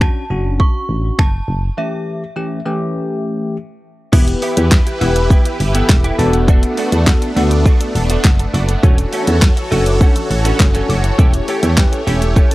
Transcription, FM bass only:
0, 0, Header, 1, 2, 480
1, 0, Start_track
1, 0, Tempo, 588235
1, 1449, Time_signature, 4, 2, 24, 8
1, 10234, End_track
2, 0, Start_track
2, 0, Title_t, "FM bass"
2, 0, Program_c, 0, 39
2, 247, Note_on_c, 0, 30, 91
2, 522, Note_off_c, 0, 30, 0
2, 726, Note_on_c, 0, 33, 89
2, 910, Note_off_c, 0, 33, 0
2, 970, Note_on_c, 0, 30, 96
2, 1152, Note_off_c, 0, 30, 0
2, 1209, Note_on_c, 0, 30, 94
2, 1391, Note_off_c, 0, 30, 0
2, 3369, Note_on_c, 0, 28, 121
2, 3552, Note_off_c, 0, 28, 0
2, 3731, Note_on_c, 0, 40, 104
2, 3913, Note_off_c, 0, 40, 0
2, 4091, Note_on_c, 0, 28, 93
2, 4364, Note_off_c, 0, 28, 0
2, 4571, Note_on_c, 0, 31, 90
2, 4753, Note_off_c, 0, 31, 0
2, 4809, Note_on_c, 0, 28, 99
2, 4992, Note_off_c, 0, 28, 0
2, 5049, Note_on_c, 0, 28, 109
2, 5414, Note_off_c, 0, 28, 0
2, 5650, Note_on_c, 0, 40, 94
2, 5832, Note_off_c, 0, 40, 0
2, 6009, Note_on_c, 0, 38, 98
2, 6283, Note_off_c, 0, 38, 0
2, 6489, Note_on_c, 0, 28, 96
2, 6671, Note_off_c, 0, 28, 0
2, 6728, Note_on_c, 0, 30, 97
2, 6911, Note_off_c, 0, 30, 0
2, 6967, Note_on_c, 0, 30, 104
2, 7150, Note_off_c, 0, 30, 0
2, 7209, Note_on_c, 0, 28, 111
2, 7391, Note_off_c, 0, 28, 0
2, 7569, Note_on_c, 0, 40, 98
2, 7751, Note_off_c, 0, 40, 0
2, 7930, Note_on_c, 0, 30, 99
2, 8203, Note_off_c, 0, 30, 0
2, 8408, Note_on_c, 0, 33, 87
2, 8591, Note_off_c, 0, 33, 0
2, 8650, Note_on_c, 0, 30, 96
2, 8832, Note_off_c, 0, 30, 0
2, 8889, Note_on_c, 0, 30, 102
2, 9071, Note_off_c, 0, 30, 0
2, 9129, Note_on_c, 0, 28, 113
2, 9311, Note_off_c, 0, 28, 0
2, 9490, Note_on_c, 0, 40, 101
2, 9672, Note_off_c, 0, 40, 0
2, 9851, Note_on_c, 0, 28, 96
2, 10124, Note_off_c, 0, 28, 0
2, 10234, End_track
0, 0, End_of_file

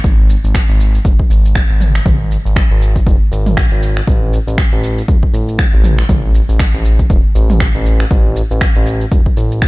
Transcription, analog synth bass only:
0, 0, Header, 1, 2, 480
1, 0, Start_track
1, 0, Tempo, 504202
1, 40, Time_signature, 4, 2, 24, 8
1, 9207, End_track
2, 0, Start_track
2, 0, Title_t, "Analog synth bass"
2, 0, Program_c, 0, 38
2, 42, Note_on_c, 0, 32, 97
2, 336, Note_off_c, 0, 32, 0
2, 420, Note_on_c, 0, 32, 86
2, 556, Note_off_c, 0, 32, 0
2, 657, Note_on_c, 0, 32, 98
2, 939, Note_off_c, 0, 32, 0
2, 999, Note_on_c, 0, 30, 89
2, 1086, Note_off_c, 0, 30, 0
2, 1239, Note_on_c, 0, 32, 85
2, 1535, Note_off_c, 0, 32, 0
2, 1616, Note_on_c, 0, 32, 84
2, 1898, Note_off_c, 0, 32, 0
2, 1959, Note_on_c, 0, 32, 99
2, 2255, Note_off_c, 0, 32, 0
2, 2336, Note_on_c, 0, 32, 86
2, 2474, Note_off_c, 0, 32, 0
2, 2577, Note_on_c, 0, 32, 101
2, 2859, Note_off_c, 0, 32, 0
2, 2920, Note_on_c, 0, 30, 88
2, 3007, Note_off_c, 0, 30, 0
2, 3157, Note_on_c, 0, 32, 87
2, 3454, Note_off_c, 0, 32, 0
2, 3538, Note_on_c, 0, 32, 83
2, 3819, Note_off_c, 0, 32, 0
2, 3880, Note_on_c, 0, 33, 96
2, 4176, Note_off_c, 0, 33, 0
2, 4256, Note_on_c, 0, 33, 83
2, 4394, Note_off_c, 0, 33, 0
2, 4497, Note_on_c, 0, 33, 98
2, 4779, Note_off_c, 0, 33, 0
2, 4839, Note_on_c, 0, 28, 89
2, 4926, Note_off_c, 0, 28, 0
2, 5079, Note_on_c, 0, 33, 86
2, 5375, Note_off_c, 0, 33, 0
2, 5460, Note_on_c, 0, 33, 84
2, 5740, Note_off_c, 0, 33, 0
2, 5800, Note_on_c, 0, 33, 95
2, 6096, Note_off_c, 0, 33, 0
2, 6178, Note_on_c, 0, 33, 86
2, 6315, Note_off_c, 0, 33, 0
2, 6419, Note_on_c, 0, 33, 96
2, 6700, Note_off_c, 0, 33, 0
2, 6759, Note_on_c, 0, 28, 88
2, 6846, Note_off_c, 0, 28, 0
2, 6999, Note_on_c, 0, 33, 90
2, 7295, Note_off_c, 0, 33, 0
2, 7378, Note_on_c, 0, 33, 88
2, 7659, Note_off_c, 0, 33, 0
2, 7719, Note_on_c, 0, 33, 99
2, 8015, Note_off_c, 0, 33, 0
2, 8099, Note_on_c, 0, 33, 89
2, 8235, Note_off_c, 0, 33, 0
2, 8336, Note_on_c, 0, 33, 100
2, 8618, Note_off_c, 0, 33, 0
2, 8680, Note_on_c, 0, 28, 89
2, 8767, Note_off_c, 0, 28, 0
2, 8919, Note_on_c, 0, 33, 87
2, 9207, Note_off_c, 0, 33, 0
2, 9207, End_track
0, 0, End_of_file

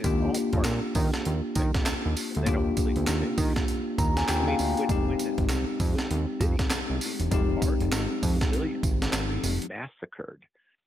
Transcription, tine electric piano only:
0, 0, Header, 1, 2, 480
1, 0, Start_track
1, 0, Tempo, 606061
1, 35, Time_signature, 4, 2, 24, 8
1, 7674, End_track
2, 0, Start_track
2, 0, Title_t, "Tine electric piano"
2, 0, Program_c, 0, 4
2, 0, Control_c, 0, 64, 127
2, 32, Note_on_c, 0, 58, 82
2, 37, Note_on_c, 0, 62, 75
2, 45, Control_c, 0, 64, 0
2, 46, Note_on_c, 0, 65, 69
2, 50, Note_on_c, 0, 67, 95
2, 177, Control_c, 0, 64, 127
2, 1922, Note_off_c, 0, 58, 0
2, 1924, Note_off_c, 0, 62, 0
2, 1929, Note_off_c, 0, 65, 0
2, 1931, Note_off_c, 0, 67, 0
2, 1950, Note_on_c, 0, 58, 81
2, 1956, Note_on_c, 0, 62, 73
2, 1962, Note_on_c, 0, 65, 74
2, 1970, Note_on_c, 0, 67, 94
2, 3157, Note_on_c, 0, 82, 77
2, 3291, Note_off_c, 0, 82, 0
2, 3305, Note_on_c, 0, 80, 75
2, 3363, Note_off_c, 0, 58, 0
2, 3367, Note_off_c, 0, 62, 0
2, 3369, Note_off_c, 0, 65, 0
2, 3374, Note_off_c, 0, 67, 0
2, 3391, Note_off_c, 0, 80, 0
2, 3396, Note_on_c, 0, 58, 60
2, 3398, Note_on_c, 0, 79, 81
2, 3400, Note_on_c, 0, 62, 53
2, 3400, Note_on_c, 0, 65, 54
2, 3405, Note_on_c, 0, 67, 63
2, 3532, Note_off_c, 0, 79, 0
2, 3546, Note_on_c, 0, 77, 76
2, 3854, Note_off_c, 0, 77, 0
2, 3874, Note_on_c, 0, 56, 83
2, 3875, Note_off_c, 0, 58, 0
2, 3877, Note_off_c, 0, 62, 0
2, 3877, Note_off_c, 0, 65, 0
2, 3880, Note_off_c, 0, 67, 0
2, 3880, Note_on_c, 0, 60, 74
2, 3886, Control_c, 0, 64, 0
2, 3887, Note_on_c, 0, 63, 75
2, 3893, Note_on_c, 0, 67, 89
2, 4032, Control_c, 0, 64, 127
2, 5763, Note_off_c, 0, 56, 0
2, 5766, Note_off_c, 0, 60, 0
2, 5769, Note_off_c, 0, 63, 0
2, 5772, Note_off_c, 0, 67, 0
2, 5792, Note_on_c, 0, 56, 80
2, 5799, Note_on_c, 0, 60, 69
2, 5803, Note_on_c, 0, 63, 74
2, 5812, Note_on_c, 0, 67, 91
2, 7674, Note_off_c, 0, 56, 0
2, 7674, Note_off_c, 0, 60, 0
2, 7674, Note_off_c, 0, 63, 0
2, 7674, Note_off_c, 0, 67, 0
2, 7674, End_track
0, 0, End_of_file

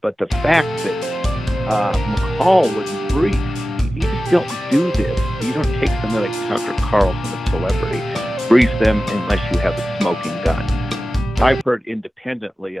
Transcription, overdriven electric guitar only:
0, 0, Header, 1, 2, 480
1, 0, Start_track
1, 0, Tempo, 460476
1, 343, Time_signature, 4, 2, 24, 8
1, 12103, End_track
2, 0, Start_track
2, 0, Title_t, "Overdriven electric guitar"
2, 0, Program_c, 0, 29
2, 318, Note_on_c, 0, 41, 68
2, 326, Note_on_c, 0, 48, 71
2, 336, Note_on_c, 0, 53, 84
2, 343, Note_on_c, 0, 57, 75
2, 348, Note_on_c, 0, 60, 77
2, 356, Note_on_c, 0, 65, 71
2, 2000, Note_off_c, 0, 41, 0
2, 2004, Note_on_c, 0, 43, 82
2, 2005, Note_off_c, 0, 48, 0
2, 2010, Note_off_c, 0, 53, 0
2, 2012, Note_on_c, 0, 50, 76
2, 2014, Note_off_c, 0, 57, 0
2, 2016, Note_off_c, 0, 60, 0
2, 2020, Note_off_c, 0, 65, 0
2, 2020, Note_on_c, 0, 55, 76
2, 2034, Note_on_c, 0, 58, 75
2, 2037, Note_on_c, 0, 62, 81
2, 2043, Note_on_c, 0, 67, 97
2, 3925, Note_off_c, 0, 43, 0
2, 3928, Note_off_c, 0, 50, 0
2, 3933, Note_off_c, 0, 55, 0
2, 3939, Note_off_c, 0, 58, 0
2, 3941, Note_off_c, 0, 62, 0
2, 3944, Note_off_c, 0, 67, 0
2, 4175, Note_on_c, 0, 48, 76
2, 4186, Note_on_c, 0, 52, 69
2, 4193, Note_on_c, 0, 55, 84
2, 4203, Note_on_c, 0, 60, 80
2, 4215, Note_on_c, 0, 67, 82
2, 6080, Note_off_c, 0, 48, 0
2, 6084, Note_on_c, 0, 46, 73
2, 6091, Note_off_c, 0, 52, 0
2, 6095, Note_on_c, 0, 50, 69
2, 6098, Note_off_c, 0, 55, 0
2, 6102, Note_off_c, 0, 60, 0
2, 6105, Note_on_c, 0, 58, 75
2, 6108, Note_off_c, 0, 67, 0
2, 6111, Note_on_c, 0, 62, 82
2, 6120, Note_on_c, 0, 65, 87
2, 8001, Note_off_c, 0, 46, 0
2, 8006, Note_off_c, 0, 50, 0
2, 8011, Note_off_c, 0, 58, 0
2, 8013, Note_on_c, 0, 41, 76
2, 8014, Note_off_c, 0, 62, 0
2, 8019, Note_off_c, 0, 65, 0
2, 8022, Note_on_c, 0, 48, 79
2, 8028, Note_on_c, 0, 53, 69
2, 8037, Note_on_c, 0, 57, 75
2, 8042, Note_on_c, 0, 60, 76
2, 8050, Note_on_c, 0, 65, 77
2, 9680, Note_off_c, 0, 41, 0
2, 9684, Note_on_c, 0, 43, 73
2, 9689, Note_off_c, 0, 48, 0
2, 9692, Note_off_c, 0, 53, 0
2, 9696, Note_off_c, 0, 57, 0
2, 9698, Note_off_c, 0, 60, 0
2, 9700, Note_on_c, 0, 50, 78
2, 9700, Note_on_c, 0, 55, 83
2, 9703, Note_off_c, 0, 65, 0
2, 9710, Note_on_c, 0, 58, 77
2, 9720, Note_on_c, 0, 62, 88
2, 9723, Note_on_c, 0, 67, 88
2, 11598, Note_off_c, 0, 43, 0
2, 11606, Note_off_c, 0, 50, 0
2, 11611, Note_off_c, 0, 58, 0
2, 11616, Note_off_c, 0, 62, 0
2, 11838, Note_on_c, 0, 48, 76
2, 11847, Note_off_c, 0, 55, 0
2, 11851, Note_on_c, 0, 52, 75
2, 11863, Note_on_c, 0, 55, 80
2, 11873, Note_on_c, 0, 64, 81
2, 11874, Note_off_c, 0, 67, 0
2, 11879, Note_on_c, 0, 67, 84
2, 12103, Note_off_c, 0, 48, 0
2, 12103, Note_off_c, 0, 52, 0
2, 12103, Note_off_c, 0, 55, 0
2, 12103, Note_off_c, 0, 64, 0
2, 12103, Note_off_c, 0, 67, 0
2, 12103, End_track
0, 0, End_of_file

